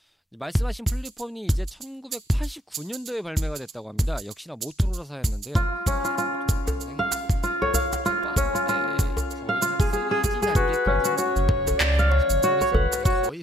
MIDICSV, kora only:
0, 0, Header, 1, 2, 480
1, 0, Start_track
1, 0, Tempo, 625000
1, 425, Time_signature, 4, 2, 24, 8
1, 10208, End_track
2, 0, Start_track
2, 0, Title_t, "Kora"
2, 0, Program_c, 0, 46
2, 4267, Note_on_c, 0, 65, 78
2, 4509, Note_on_c, 0, 61, 61
2, 4640, Note_off_c, 0, 65, 0
2, 4643, Note_on_c, 0, 65, 64
2, 4744, Note_off_c, 0, 65, 0
2, 4747, Note_on_c, 0, 65, 67
2, 5368, Note_on_c, 0, 77, 89
2, 5707, Note_off_c, 0, 65, 0
2, 5710, Note_on_c, 0, 65, 72
2, 5845, Note_off_c, 0, 61, 0
2, 5849, Note_on_c, 0, 73, 69
2, 5944, Note_off_c, 0, 77, 0
2, 5947, Note_on_c, 0, 77, 65
2, 6184, Note_off_c, 0, 65, 0
2, 6187, Note_on_c, 0, 65, 84
2, 6430, Note_on_c, 0, 61, 65
2, 6561, Note_off_c, 0, 65, 0
2, 6564, Note_on_c, 0, 65, 68
2, 6669, Note_off_c, 0, 65, 0
2, 6672, Note_on_c, 0, 65, 73
2, 6714, Note_off_c, 0, 77, 0
2, 6730, Note_off_c, 0, 73, 0
2, 7286, Note_on_c, 0, 77, 88
2, 7386, Note_off_c, 0, 65, 0
2, 7389, Note_on_c, 0, 65, 67
2, 7525, Note_on_c, 0, 68, 71
2, 7623, Note_off_c, 0, 68, 0
2, 7626, Note_on_c, 0, 68, 77
2, 7762, Note_off_c, 0, 68, 0
2, 7765, Note_off_c, 0, 61, 0
2, 7765, Note_on_c, 0, 68, 92
2, 7864, Note_off_c, 0, 68, 0
2, 7867, Note_on_c, 0, 68, 84
2, 8003, Note_off_c, 0, 68, 0
2, 8006, Note_on_c, 0, 68, 97
2, 8053, Note_off_c, 0, 77, 0
2, 8110, Note_on_c, 0, 66, 85
2, 8156, Note_off_c, 0, 65, 0
2, 8348, Note_on_c, 0, 61, 63
2, 8484, Note_off_c, 0, 66, 0
2, 8487, Note_on_c, 0, 66, 61
2, 8586, Note_off_c, 0, 66, 0
2, 8589, Note_on_c, 0, 66, 68
2, 9054, Note_off_c, 0, 68, 0
2, 9208, Note_on_c, 0, 77, 94
2, 9255, Note_off_c, 0, 66, 0
2, 9551, Note_on_c, 0, 66, 81
2, 9597, Note_off_c, 0, 77, 0
2, 9683, Note_off_c, 0, 61, 0
2, 9688, Note_on_c, 0, 73, 70
2, 9787, Note_on_c, 0, 78, 65
2, 10024, Note_off_c, 0, 66, 0
2, 10027, Note_on_c, 0, 66, 80
2, 10208, Note_off_c, 0, 66, 0
2, 10208, Note_off_c, 0, 73, 0
2, 10208, Note_off_c, 0, 78, 0
2, 10208, End_track
0, 0, End_of_file